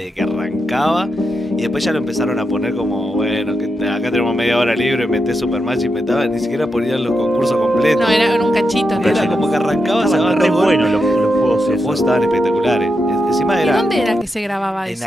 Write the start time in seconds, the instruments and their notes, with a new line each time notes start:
0.19 upright piano G3 A#3 D#4
0.52 upright piano G3 A#3 D#4
0.85 upright piano G3 A#3 D#4
1.17 upright piano G3 A#3 D#4
1.50 upright piano G3 A#3 D#4
1.82 upright piano G3 A#3 D#4
2.15 upright piano G#3 C4 D#4
2.48 upright piano G#3 C4 D#4
2.80 upright piano G#3 C4 D#4
3.13 upright piano G#3 C4 D#4
3.46 upright piano G#3 C4 D#4
3.78 upright piano G#3 C4 D#4
4.11 upright piano G#3 C4 F4
4.44 upright piano G#3 C4 F4
4.76 upright piano G#3 C4 F4
5.09 upright piano G#3 C4 F4
5.43 upright piano G#3 C4 F4
5.74 upright piano G#3 C4 F4
6.07 upright piano A#3 D4 F4
6.40 upright piano A#3 D4 F4
6.74 upright piano A#3 D4 F4
7.08 upright piano A#3 D4 F4, flugelhorn C5
7.40 upright piano A#3 D4 F4
7.73 upright piano A#3 D4 F4
8.07 upright piano G3 A#3 D#4, flugelhorn A#4
8.38 upright piano G3 A#3 D#4
8.71 upright piano G3 A#3 D#4, flugelhorn G4
9.04 upright piano G3 A#3 D#4, flugelhorn G4
9.37 upright piano G3 A#3 D#4
9.70 upright piano G3 A#3 D#4, flugelhorn F4
10.02 upright piano G#3 C4 D#4, flugelhorn D#4
10.35 upright piano G#3 C4 D#4
10.68 upright piano G#3 C4 D#4
11.01 upright piano G#3 C4 D#4, flugelhorn C5
11.33 upright piano G#3 C4 D#4
11.66 upright piano G#3 C4 D#4
11.98 upright piano G#3 C4 F4, flugelhorn A#4
12.31 upright piano G#3 C4 F4
12.63 upright piano G#3 C4 F4, flugelhorn G#4
12.97 upright piano G#3 C4 F4, flugelhorn G#4
13.29 upright piano G#3 C4 F4
13.62 upright piano G#3 C4 F4, flugelhorn G4
13.95 upright piano A#3 D4 F4, flugelhorn F4